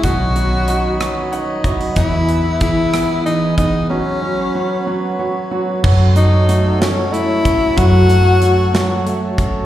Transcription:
Already playing: G#4 C#5
0.02 B1 B2 D#3 F#4 D#5 B5, kick, closed hi-hat
0.36 F#3 C#4, closed hi-hat
0.68 D#4 F#4, closed hi-hat
1.00 F#3 B3, cross-stick, closed hi-hat
1.32 C#4 D#4 F#5, closed hi-hat
1.64 F#3 E4 D#5, kick, closed hi-hat
1.81 F#4
1.96 E2 E3 E4 G#4 B4 G#5, kick, closed hi-hat
2.29 B3 E4, closed hi-hat
2.61 E3 E4 G#4, kick, closed hi-hat
2.93 B3, cross-stick, closed hi-hat
3.26 E3 D#4, closed hi-hat
3.58 B3 D#4 G#4, kick, closed hi-hat
3.89 F#3 C#4 F#4 C#5
4.22 F#3 C#4
4.55 F#3 F#4
4.87 F#3 B3
5.19 F#3 C#4
5.51 F#3 F#4
5.83 F#2 F#3 F#4 A4 C#5 A5, kick, crash
6.16 F#3 D#4, closed hi-hat
6.48 F#3 A3, closed hi-hat
6.80 F#3 C#4, snare, closed hi-hat
7.13 A3 E4, closed hi-hat
7.45 C#4, kick, closed hi-hat
7.77 F#2 F#3 F#4, kick, closed hi-hat
8.09 F#3, closed hi-hat
8.42 F#3 A3, closed hi-hat
8.74 F#3, snare, closed hi-hat
9.06 A3, closed hi-hat
9.38 C#4, kick, closed hi-hat

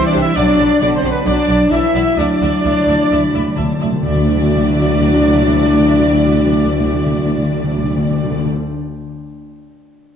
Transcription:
Already playing: E3 G3 C4
0.05 D4 D5
0.13 C2 G4 C5 E5 G5
0.20 E4 E5
0.36 B1 F#3 D4 D5 F#5 B5
0.59 B1 D5 F#5 B5
0.81 B1 D3 D4 D5 F#5 B5
0.95 C4 C5
1.03 B1 D5 F#5 B5
1.11 B3 B4
1.24 B1 F#3 D4 D5 F#5 B5
1.48 B1 D5 F#5 B5
1.70 B1 E3 E4 D5 E5 F#5 B5
1.93 B1 D5 F#5 B5
2.17 D2 D3 F#3 D4 E4 D5 E5 F#5 A5
2.27 D3
2.35 D3
2.41 D2 D3 D5 E5 F#5 A5
2.51 D3
2.64 D2 D3 D5 E5 A5
2.73 D3
2.80 D3
2.86 D2 D3 D5 E5
2.95 D3
3.02 D3
3.10 D2 D5 E5 B5
3.18 D3
3.24 D3
3.32 D2 D3 D5 E5
3.39 D3
3.48 D3
3.56 D2 D3 D5 E5 A5
3.63 D3
3.70 D3
3.78 D2 D3 D5 E5
3.85 D3
3.92 D3
4.02 D2 D3 F#3 D4 E4 F#4 D5 E5
4.09 D3
4.15 D3
4.22 D3
4.28 D3
4.35 D3
4.42 D3
4.49 D3
4.56 D3
4.62 D3
4.68 D3
4.75 D3
4.82 D3
4.88 D3
4.94 D3
5.01 D3
5.07 D3
5.14 D3
5.21 D3
5.28 D3
5.34 D3
5.41 D3
5.47 D3
5.53 D3
5.60 D3
5.66 D3
5.73 D3
5.80 D3
5.86 D3
5.93 D3
6.00 D3
6.06 D3
6.13 D3
6.20 D3
6.26 D3
6.33 D3
6.39 D3
6.45 D3
6.52 D3
6.59 D3
6.65 D3
6.73 D3
6.80 D3
6.87 D3
6.93 D3
7.00 D3
7.06 D3
7.12 D3
7.19 D3
7.25 D3
7.32 D3
7.38 D3
7.45 D3
7.51 D3
7.57 D3
7.64 D3
7.70 D3
7.77 D3
7.84 D3
7.90 D3
7.97 D3
8.04 D3
8.11 D3
8.18 D3
8.25 D3
8.31 D3
8.38 D3
8.45 D3
8.52 D3

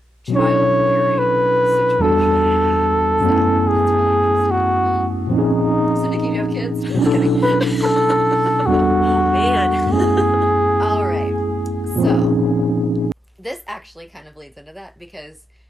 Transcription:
0.28 B2 F#3
0.32 C#4 D4 C#5
0.37 E4 A4
1.19 B4
1.99 E2 G3 B3 D4 A4
2.04 F#4 A4
3.21 F#2 A3
3.25 B3 C#4
3.30 E4 G#5
3.68 G#4
4.51 F#4
5.27 A#2 F3
5.31 C4 C#4 D#4
5.36 D#4 G#4
6.94 B2 F#3
6.99 C#4 D4
7.04 E4 A4
7.43 B4
7.84 A4
8.66 E2 G3 B3 D4 F#4
8.71 F#4 A4
9.87 F#2 A3
9.91 B3 C#4 G#4
9.96 E4 G#4
11.96 A#2 F3
12.00 C4 C#4
12.05 D#4 G#4

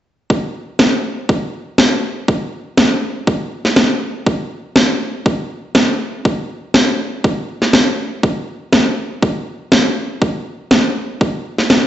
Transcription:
0.30 kick
0.79 kick, snare
1.29 kick
1.78 kick, snare
2.28 kick
2.77 kick, snare
3.27 kick
3.65 snare
3.76 kick, snare
4.26 kick
4.76 kick, snare
5.26 kick
5.75 kick, snare
6.25 kick
6.74 kick, snare
7.24 kick
7.62 snare
7.73 kick, snare
8.23 kick
8.73 kick, snare
9.22 kick
9.72 kick, snare
10.22 kick
10.71 kick, snare
11.21 kick
11.58 snare
11.70 kick, snare

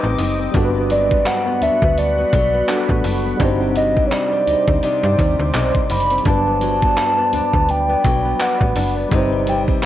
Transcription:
Already playing: G3 C4 D#4 B4 D#5 D6, downlifter
0.03 A1 C4
0.18 F#1 D#4, open hi-hat
0.39 C4
0.51 G1 G2 G3 B3 D4 F#4 F#5 B5, kick, closed hi-hat
0.56 F#4 A4
0.65 B4
0.75 B3
0.90 F#3 D5, closed hi-hat
1.11 B3, kick
1.26 D4 F#5, clap, closed hi-hat
1.47 B3
1.61 D2 D4 E5, closed hi-hat
1.82 D2 B3, kick
1.98 D4 D5, closed hi-hat
2.18 B3
2.33 B1 F#3, kick, closed hi-hat
2.54 B3
2.67 G3 B3 D4 F#4 A4, clap, closed hi-hat
2.89 A1 B3, kick
3.04 F#1 D4, open hi-hat
3.25 B3
3.37 G1 C3 G3 C4 D4 D#4 C5 D5 D6, kick, closed hi-hat
3.43 D#4 C5
3.61 C4
3.76 G3 D#5, closed hi-hat
3.96 C4, kick
4.07 C#5
4.11 D#4 D5, clap, closed hi-hat
4.32 C4
4.47 D2 D#4, closed hi-hat
4.68 D2 C4, kick
4.83 C3 D#4 D5, closed hi-hat
5.03 G2 C4
5.19 D#2 G3, kick, closed hi-hat
5.39 D2 C4
5.54 B1 D#4, clap, closed hi-hat
5.75 C4, kick
5.90 F#1 D#4 B5, closed hi-hat, open hi-hat
6.00 closed hi-hat
6.10 C4, closed hi-hat
6.18 closed hi-hat
6.23 G1 G2 G3 B3 D4 B4 D5 B5, kick, closed hi-hat
6.27 F#3 B4 A5
6.46 B3
6.61 F#3, closed hi-hat
6.82 B3, kick
6.97 D4, clap, closed hi-hat
7.18 B3
7.33 D2 D4, closed hi-hat
7.53 D2 B3, kick
7.69 D4 G5, closed hi-hat
7.89 B3
8.04 B1 F#3, kick, closed hi-hat
8.25 B3
8.40 D4 F#5, clap, closed hi-hat
8.61 A1 B3, kick
8.76 F#1 D4, open hi-hat
8.96 B3
9.09 G1 C3 G3 C4 D#4 C5 G5 D6, kick, closed hi-hat
9.14 D#4 C5
9.32 C4
9.47 G3 G5, closed hi-hat
9.68 C4, kick

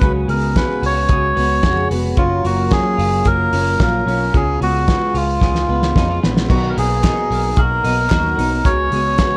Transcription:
Already playing: F#3 B3
0.00 C#2 C#3 G#3 B3 F#4 B4, kick, closed hi-hat
0.28 C#2 G#3 B3 F#4 A#4, open hi-hat
0.32 G#3
0.56 C#3 G#3 B3 F#4 B4, kick, snare, closed hi-hat
0.82 C#2 F#4 C#5, open hi-hat
1.09 C#2 C#3 G#3 B3, kick, closed hi-hat
1.13 F#4
1.36 C#2 G#3 B3 F#4, open hi-hat
1.63 F2 C#3 G#3 B3 F#4, kick, snare, closed hi-hat
1.90 F1 G#3 B3 F#4, open hi-hat
2.16 F#1 F#3 A#3 C#4 F4, kick, closed hi-hat
2.44 F#1 A#3 C#4 F4 F#4, open hi-hat
2.71 F#3 A#3 C#4 F4 G#4, kick, snare, closed hi-hat
2.97 F#1 F4, open hi-hat
3.25 F#1 F#3 A#3 C#4 F4 A#4, kick, closed hi-hat
3.52 F#1 A#3 C#4 F4, open hi-hat
3.79 A#1 F#3 A#3 C#4 F4 A#4, kick, snare, closed hi-hat
4.06 B1 A#3 C#4 F4, open hi-hat
4.32 C#2 C#3 G#3 B3 F4 G#4, kick, closed hi-hat
4.60 C#2 G#3 B3 F4 F#4, open hi-hat
4.87 C#3 G#3 B3 F4, kick, snare, closed hi-hat
5.15 C#2 F4, open hi-hat
5.41 C#2 C#3 G#3 B3 F4, kick, snare
5.55 snare
5.68 C#2 G#3 B3 F4
5.82 snare
5.95 F2 C#3 G#3 B3 D#4 F4, kick, snare
6.10 F4
6.22 A#1 G#3 B3 F4, snare
6.37 snare
6.48 B1 B2 D#3 F#3 B3 D#4 F#4 A#4, kick, crash
6.69 A#4
6.75 B1 F#3 A#3 B3 D#4 G#4 A#4, open hi-hat
7.03 F#3 B3 D#4 A#4, kick, snare, clap, closed hi-hat
7.31 B1 A#3, open hi-hat
7.56 B1 F#4 A#4, kick, closed hi-hat
7.84 B1 F#3 B3 D#4 A#4, open hi-hat
8.10 D#2 F#3 B3 D#4 F#4 A#4, kick, snare, clap, closed hi-hat
8.37 B1 F#3 B3 D#4 A#4, open hi-hat
8.63 C#2 C#3 G#3 B3 F#4 C#5, kick, closed hi-hat
8.91 C#2 G#3 B3 F#4, open hi-hat
9.17 C#3 G#3 B3 F#4, kick, snare, clap, closed hi-hat

